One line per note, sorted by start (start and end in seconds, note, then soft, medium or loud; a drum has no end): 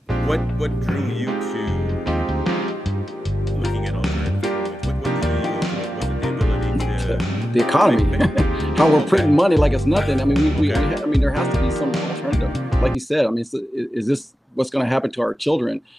0.09 0.90 A#1 medium
0.09 1.27 C3 medium
0.09 0.39 G#3 medium
0.09 2.83 G#3 medium
0.09 0.39 C4 medium
0.09 1.27 D4 medium
0.09 0.40 D4 medium
0.09 0.40 F4 medium
0.09 4.79 G4 medium
0.09 0.40 G4 medium
0.09 closed hi-hat medium
0.31 closed hi-hat soft
0.49 closed hi-hat medium
0.71 closed hi-hat soft
0.88 1.10 G2 medium
0.88 snare loud
0.88 closed hi-hat medium
1.10 1.22 A#2 medium
1.10 closed hi-hat soft
1.27 2.84 F3 medium
1.27 2.02 G#3 medium
1.27 2.02 C4 medium
1.27 2.02 D#4 medium
1.27 2.84 D#4 medium
1.27 2.03 F4 medium
1.27 2.03 G4 medium
1.27 closed hi-hat medium
1.50 closed hi-hat soft
1.67 1.94 F1 medium
1.67 closed hi-hat medium
1.89 closed hi-hat soft
2.06 2.21 D#2 medium
2.06 2.42 G#3 medium
2.06 2.42 C4 medium
2.06 2.42 D#4 medium
2.06 2.42 F4 medium
2.06 2.42 G4 loud
2.06 closed hi-hat medium
2.29 2.40 D2 medium
2.29 closed hi-hat soft
2.46 2.66 G#3 medium
2.46 2.66 C4 medium
2.46 2.66 D#4 medium
2.46 2.66 F4 medium
2.46 2.67 G4 loud
2.46 snare loud
2.46 closed hi-hat medium
2.68 closed hi-hat soft
2.86 3.00 G2 medium
2.86 4.81 F3 medium
2.86 4.81 A#3 medium
2.86 4.81 D4 medium
2.86 closed hi-hat medium
3.08 closed hi-hat soft
3.25 4.04 G1 medium
3.25 closed hi-hat medium
3.47 closed hi-hat soft
3.64 3.86 F4 medium
3.64 3.86 G4 medium
3.64 3.87 A#4 medium
3.64 closed hi-hat medium
3.86 closed hi-hat soft
4.04 4.27 D2 medium
4.04 snare loud
4.04 closed hi-hat medium
4.26 4.38 G2 medium
4.26 closed hi-hat soft
4.43 4.63 G3 medium
4.43 4.63 A#3 medium
4.43 4.64 D4 medium
4.43 4.65 F4 medium
4.43 4.64 F4 medium
4.43 4.65 G4 medium
4.43 4.64 G4 loud
4.43 4.66 A#4 medium
4.43 closed hi-hat medium
4.65 closed hi-hat soft
4.83 4.97 C2 medium
4.83 6.40 D#3 medium
4.83 6.40 A#3 medium
4.83 6.40 F4 medium
4.83 6.40 D5 medium
4.83 closed hi-hat medium
5.04 5.17 C3 medium
5.04 5.18 F3 medium
5.04 5.18 A#3 medium
5.04 5.18 D4 medium
5.04 5.19 D#4 medium
5.04 5.19 G4 loud
5.04 closed hi-hat soft
5.21 5.37 D#2 medium
5.21 6.39 D#3 medium
5.21 6.38 F3 medium
5.21 6.39 A#3 medium
5.21 6.40 G4 medium
5.21 6.39 D5 medium
5.21 muted clean electric guitar stroke medium
5.21 closed hi-hat medium
5.43 5.62 D4 medium
5.43 5.62 D#4 medium
5.43 5.62 F4 medium
5.43 5.63 G4 medium
5.43 closed hi-hat soft
5.62 snare loud
5.62 closed hi-hat medium
5.84 closed hi-hat soft
6.01 6.16 C2 medium
6.01 muted clean electric guitar stroke medium
6.01 closed hi-hat loud
6.22 6.35 C3 loud
6.22 6.41 D4 medium
6.22 6.41 D#4 medium
6.22 6.41 F4 medium
6.22 6.42 A#4 medium
6.22 closed hi-hat soft
6.41 7.21 A#1 loud
6.41 7.58 C3 medium
6.41 6.71 G#3 medium
6.41 9.15 G#3 medium
6.41 6.71 C4 medium
6.41 7.58 D4 medium
6.41 6.71 D4 medium
6.41 6.71 F4 medium
6.41 6.72 G4 medium
6.41 9.15 G5 medium
6.41 kick loud
6.41 closed hi-hat medium
6.63 closed hi-hat soft
6.80 7.02 C4 medium
6.80 7.02 D4 medium
6.80 7.02 G4 medium
6.80 7.03 G#4 medium
6.80 closed hi-hat medium
7.02 closed hi-hat medium
7.20 7.41 G2 medium
7.20 snare loud
7.20 closed hi-hat medium
7.41 7.53 A#2 medium
7.41 closed hi-hat soft
7.58 11.11 F3 medium
7.58 8.24 G#3 medium
7.58 8.34 G#3 medium
7.58 8.34 C4 medium
7.58 9.16 D#4 medium
7.58 8.34 D#4 medium
7.58 8.24 D#4 medium
7.58 8.34 F4 medium
7.58 8.35 G4 medium
7.58 8.25 G4 medium
7.58 closed hi-hat medium
7.81 closed hi-hat soft
7.99 8.26 F1 medium
7.99 kick loud
7.99 closed hi-hat medium
8.21 closed hi-hat soft
8.37 8.53 D#2 medium
8.37 8.73 G#3 medium
8.37 8.60 G#3 medium
8.37 8.73 C4 medium
8.37 8.74 D#4 medium
8.37 8.60 D#4 medium
8.37 8.74 F4 medium
8.37 8.74 G4 loud
8.37 8.61 G4 medium
8.37 kick loud
8.37 closed hi-hat medium
8.60 8.72 D2 medium
8.60 closed hi-hat medium
8.77 8.97 G#3 loud
8.77 8.98 C4 medium
8.77 8.98 D#4 medium
8.77 8.98 F4 medium
8.77 8.98 G4 loud
8.77 snare loud
8.77 closed hi-hat medium
9.00 closed hi-hat soft
9.16 9.32 G2 medium
9.16 9.82 A#3 medium
9.16 12.69 A#3 medium
9.16 9.82 F4 medium
9.16 11.13 G4 medium
9.16 9.83 G4 medium
9.16 12.95 D5 medium
9.16 closed hi-hat medium
9.39 closed hi-hat medium
9.57 10.36 G1 medium
9.57 kick loud
9.57 closed hi-hat medium
9.79 closed hi-hat soft
9.95 10.18 A#3 medium
9.95 10.18 F4 medium
9.95 10.19 G4 medium
9.95 closed hi-hat medium
10.18 closed hi-hat medium
10.36 10.59 D2 medium
10.36 snare loud
10.36 closed hi-hat medium
10.57 10.69 G2 medium
10.57 closed hi-hat soft
10.74 10.95 G3 medium
10.74 10.96 A#3 medium
10.74 10.95 A#3 medium
10.74 10.95 D4 medium
10.74 10.97 F4 medium
10.74 10.95 F4 medium
10.74 10.96 G4 medium
10.74 10.97 A#4 medium
10.74 kick medium
10.74 closed hi-hat medium
10.97 closed hi-hat soft
11.14 11.29 C2 medium
11.14 12.71 D#3 medium
11.14 12.71 F4 medium
11.14 kick loud
11.14 closed hi-hat medium
11.35 11.48 C3 medium
11.35 11.49 F3 medium
11.35 11.50 A#3 medium
11.35 11.50 D4 medium
11.35 11.50 D#4 medium
11.35 11.50 G4 medium
11.35 closed hi-hat soft
11.53 11.68 D#2 medium
11.53 12.71 D#3 medium
11.53 12.70 F3 medium
11.53 11.76 A#3 medium
11.53 12.70 A#3 medium
11.53 11.76 D4 medium
11.53 11.76 D#4 medium
11.53 11.76 F4 medium
11.53 12.71 G4 loud
11.53 12.71 D5 medium
11.53 kick loud
11.53 closed hi-hat medium
11.76 closed hi-hat medium
11.94 snare loud
11.94 closed hi-hat soft
12.16 closed hi-hat soft
12.32 12.47 C2 medium
12.32 12.54 A#3 medium
12.32 12.55 D4 medium
12.32 12.55 D#4 medium
12.32 12.55 G4 medium
12.32 kick medium
12.32 closed hi-hat loud
12.55 12.66 C3 loud
12.55 closed hi-hat medium
12.72 12.95 A#1 medium
12.72 12.95 C3 medium
12.72 12.95 G#3 medium
12.72 12.95 C4 medium
12.72 12.95 D4 medium
12.72 12.95 F4 medium
12.72 12.95 G4 medium
12.72 kick loud
12.72 closed hi-hat medium